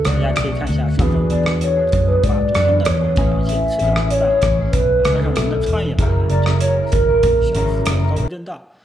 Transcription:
Already playing: reed electric piano D4 F#4 A4 B4
0.05 fingered electric bass C#2, clean electric guitar B2 A3 D4 F#4, soft synth lead D5, cross-stick, closed hi-hat
0.36 fingered electric bass B1, cross-stick, closed hi-hat
0.52 clean electric guitar A3 D4 F#4
0.67 fingered electric bass D2, closed hi-hat
0.97 fingered electric bass E2, clean electric guitar E3 B3 D4 G#4, reed electric piano D4 F#4 G#4, kick, closed hi-hat
1.02 reed electric piano B4
1.30 fingered electric bass E2, clean electric guitar E3 B3 D4 G#4, soft synth lead D5, closed hi-hat
1.46 cross-stick
1.61 soft synth lead C#5, closed hi-hat
1.76 clean electric guitar B3 D4 G#4
1.92 fingered electric bass F#2, kick, closed hi-hat
2.07 clean electric guitar B3 D4 G#4, soft synth lead B4
2.23 fingered electric bass G#2, soft synth lead D5, kick, closed hi-hat
2.54 fingered electric bass F#2, clean electric guitar E3 B3 D4 G#4, cross-stick, closed hi-hat
2.85 fingered electric bass E2, soft synth lead C#5, cross-stick, closed hi-hat
3.01 clean electric guitar B3 D4 G#4
3.15 fingered electric bass A1, clean electric guitar A3 C#4 E4 G#4, reed electric piano C#4 E4 G#5, kick, closed hi-hat
3.20 reed electric piano B4
3.46 soft synth lead E5, closed hi-hat
3.79 fingered electric bass A1, clean electric guitar A3 C#4 E4 G#4, closed hi-hat
3.96 cross-stick
4.10 soft synth lead C#5, closed hi-hat
4.27 clean electric guitar C#4 E4 G#4
4.42 fingered electric bass A1, kick, cross-stick, closed hi-hat
4.58 clean electric guitar C#4 E4 G#4
4.72 fingered electric bass B1, soft synth lead B4, kick, closed hi-hat
5.05 fingered electric bass C#2, clean electric guitar A3 C#4 E4 G#4, cross-stick, closed hi-hat
5.20 soft synth lead A4
5.36 fingered electric bass B1, soft synth lead A4, cross-stick, closed hi-hat
5.53 clean electric guitar C#4 E4
5.66 fingered electric bass E1, closed hi-hat
5.97 fingered electric bass F#1, reed electric piano C#3 E4 G#4, clean electric guitar F#3 C#4 E4 A#4, kick, closed hi-hat
6.01 reed electric piano A4
6.08 reed electric piano A#4
6.29 fingered electric bass F#1, clean electric guitar F#3 E4 A#4, soft synth lead D5, closed hi-hat
6.46 cross-stick
6.60 soft synth lead C#5, closed hi-hat
6.77 clean electric guitar C#4 E4 A#4
6.92 fingered electric bass G#1, soft synth lead A#4, kick, closed hi-hat
7.08 clean electric guitar C#4 E4 A#4
7.23 fingered electric bass A#1, kick, closed hi-hat
7.54 fingered electric bass G#1, clean electric guitar F#3 C#4 E4 A#4, reed electric piano C#4 E4 G#4 C#5, closed hi-hat
7.86 fingered electric bass F#1, cross-stick, closed hi-hat
8.03 clean electric guitar C#4 E4 A#4
8.16 fingered electric bass A#1, closed hi-hat

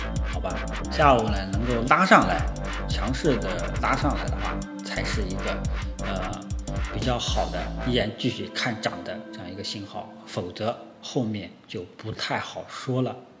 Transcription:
Already playing: wobble bass A1, synth drone A3 D4 C5
0.16 kick, closed hi-hat
0.33 kick, closed hi-hat
0.50 wobble bass A1, closed hi-hat
0.68 closed hi-hat
0.76 closed hi-hat
0.85 wobble bass C2, closed hi-hat
0.93 closed hi-hat
1.02 kick, closed hi-hat
1.10 closed hi-hat
1.19 closed hi-hat
1.28 kick, closed hi-hat
1.36 closed hi-hat
1.53 wobble bass G1, synth drone G3, kick, closed hi-hat
1.70 closed hi-hat
1.88 closed hi-hat
2.05 closed hi-hat
2.13 closed hi-hat
2.22 wobble bass G1, closed hi-hat
2.30 closed hi-hat
2.39 kick, closed hi-hat
2.48 closed hi-hat
2.56 closed hi-hat
2.65 closed hi-hat
2.73 closed hi-hat
2.90 kick, closed hi-hat
3.08 kick, closed hi-hat
3.25 wobble bass G1, closed hi-hat
3.42 closed hi-hat
3.50 closed hi-hat
3.59 wobble bass G1, closed hi-hat
3.68 closed hi-hat
3.76 kick, closed hi-hat
3.85 closed hi-hat
3.93 closed hi-hat
4.02 kick, closed hi-hat
4.10 wobble bass G1, closed hi-hat
4.28 wobble bass G1, kick, closed hi-hat
4.45 closed hi-hat
4.62 closed hi-hat
4.79 closed hi-hat
4.88 closed hi-hat
4.96 wobble bass G1, closed hi-hat
5.05 closed hi-hat
5.13 kick, closed hi-hat
5.22 closed hi-hat
5.30 closed hi-hat
5.39 closed hi-hat
5.47 closed hi-hat
5.65 kick, closed hi-hat
5.82 kick, closed hi-hat
5.99 wobble bass G1, closed hi-hat
6.16 closed hi-hat
6.25 closed hi-hat
6.33 closed hi-hat
6.42 closed hi-hat
6.50 kick, closed hi-hat
6.59 closed hi-hat
6.67 wobble bass G1, closed hi-hat
6.76 kick, closed hi-hat
6.85 closed hi-hat
7.02 wobble bass A1, synth drone A3 E4 C5, kick, snare
7.28 wobble bass A1, kick, crash

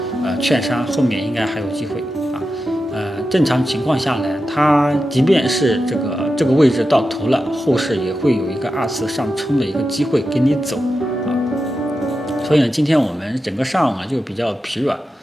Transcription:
0.12 felt piano B3
0.37 felt piano C#4
0.63 felt piano D4
0.88 felt piano C#4
1.14 felt piano D4
1.39 felt piano E4
1.64 felt piano D4
1.90 felt piano F#4
2.15 felt piano D4
2.41 felt piano F#4
2.66 felt piano E4
2.91 felt piano G4
3.17 felt piano F#4
3.42 felt piano E4
3.67 felt piano G4
3.93 felt piano G4
4.17 felt piano D4
4.42 felt piano E4
4.68 felt piano D4
4.93 felt piano C#4
5.18 felt piano B3
5.44 felt piano F#4
5.69 felt piano B3
5.94 felt piano C#4
6.19 felt piano D4
6.44 felt piano C#4
6.70 felt piano D4
6.95 felt piano E4
7.21 felt piano D4
7.46 felt piano E4
7.72 felt piano C#4
7.97 felt piano F#4
8.22 felt piano E4
8.47 felt piano G4
8.73 felt piano F#4
8.98 felt piano E4
9.24 felt piano G4
9.49 felt piano G4
9.74 felt piano C#4
10.00 felt piano E4
10.26 felt piano D4
10.51 felt piano C#4
10.76 felt piano B3
11.00 harmonium B2 A3 D4, felt piano F#4
11.26 felt piano B3
11.51 felt piano C#4
11.77 felt piano D4
12.01 felt piano C#4
12.27 felt piano D4

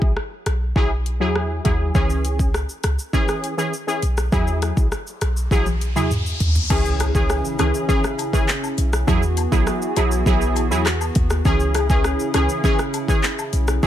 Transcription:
Already playing: synth stab F#3 E4 G#4
0.02 808-style bass B1, kick
0.17 cross-stick
0.46 808-style bass B1, cross-stick, closed hi-hat
0.76 808-style bass B1, synth stab F#3 E4 G#4, kick
1.06 closed hi-hat
1.20 808-style bass E2, synth stab F#3 E4 G#4
1.36 cross-stick
1.64 808-style bass D#2, synth stab F#3 E4 G#4, kick, closed hi-hat
1.94 808-style bass C#2, synth stab E3 C#4 G#4, kick, shaker
2.10 shaker
2.25 closed hi-hat, shaker
2.39 kick, shaker
2.54 cross-stick, shaker
2.69 shaker
2.84 808-style bass C#2, cross-stick, closed hi-hat, shaker
2.99 shaker
3.13 synth stab E3 C#4 G#4, kick, shaker
3.28 cross-stick, shaker
3.44 closed hi-hat, shaker
3.57 synth stab E3 C#4 G#4, shaker
3.73 shaker
3.87 synth stab E3 C#4 G#4, shaker
4.02 808-style bass B1, closed hi-hat, shaker
4.17 cross-stick, shaker
4.32 808-style bass E2, synth stab F#3 E4 G#4, kick, riser, shaker
4.47 shaker
4.62 cross-stick, closed hi-hat, shaker
4.77 808-style bass B1, kick, shaker
4.92 cross-stick, shaker
5.07 shaker
5.21 808-style bass B1, cross-stick, closed hi-hat, shaker
5.37 shaker
5.51 808-style bass B1, synth stab F#3 E4 G#4, kick, high tom, shaker
5.66 high tom, shaker
5.81 closed hi-hat, shaker
5.96 808-style bass E2, synth stab F#3 E4 G#4, mid tom, shaker
6.11 mid tom, shaker
6.26 shaker
6.40 808-style bass D#2, closed hi-hat, floor tom, shaker
6.55 floor tom, shaker
6.70 808-style bass C#2, analog synth pad C#3 C#4 E4 G#4, synth stab E3 C#4 G#4, kick, crash, impact, high woodblock, shaker
6.85 shaker
7.00 cross-stick, closed hi-hat, cabasa, high woodblock, shaker
7.15 synth stab E3 C#4 G#4, kick, shaker
7.30 cross-stick, shaker
7.45 shaker
7.59 808-style bass C#2, synth stab E3 C#4 G#4, cross-stick, closed hi-hat, cabasa, high woodblock, shaker
7.74 shaker
7.88 synth stab E3 C#4 G#4, kick, shaker
8.04 cross-stick, shaker
8.18 closed hi-hat, cabasa, high woodblock, shaker
8.33 synth stab E3 C#4 G#4, kick, shaker
8.48 clap, shaker
8.63 high woodblock, shaker
8.78 808-style bass B1, closed hi-hat, cabasa, shaker
8.93 cross-stick, shaker
9.07 808-style bass E2, analog synth pad E3 B3 F#4 G#4, synth stab F#3 E4 G#4, kick, high woodblock, shaker
9.22 shaker
9.37 closed hi-hat, cabasa, high woodblock, shaker
9.51 808-style bass B1, synth stab F#3 E4 G#4, kick, shaker
9.67 cross-stick, shaker
9.82 shaker
9.96 808-style bass B1, synth stab F#3 E4 G#4, closed hi-hat, cabasa, high woodblock, shaker
10.11 shaker
10.26 808-style bass B1, synth stab F#3 E4 G#4, kick, shaker
10.41 shaker
10.56 closed hi-hat, cabasa, high woodblock, shaker
10.71 808-style bass E2, synth stab F#3 E4 G#4, shaker
10.86 cross-stick, clap, shaker
11.01 high woodblock, shaker
11.15 808-style bass D#2, kick, closed hi-hat, cabasa, shaker
11.30 cross-stick, shaker
11.45 808-style bass C#2, analog synth pad C#3 C#4 E4 G#4, synth stab E3 C#4 G#4, kick, high woodblock, shaker
11.60 shaker
11.75 cross-stick, closed hi-hat, cabasa, high woodblock, shaker
11.89 synth stab E3 C#4 G#4, kick, shaker
12.04 cross-stick, shaker
12.20 shaker
12.34 808-style bass C#2, synth stab E3 C#4 G#4, cross-stick, closed hi-hat, cabasa, high woodblock, shaker
12.49 shaker
12.64 synth stab E3 C#4 G#4, kick, shaker
12.79 cross-stick, shaker
12.94 closed hi-hat, cabasa, high woodblock, shaker
13.08 synth stab E3 C#4 G#4, kick, shaker
13.23 clap, shaker
13.39 high woodblock, shaker
13.53 808-style bass B1, closed hi-hat, cabasa, shaker
13.68 cross-stick, shaker
13.83 808-style bass E2, synth stab F#3, kick, high woodblock, shaker

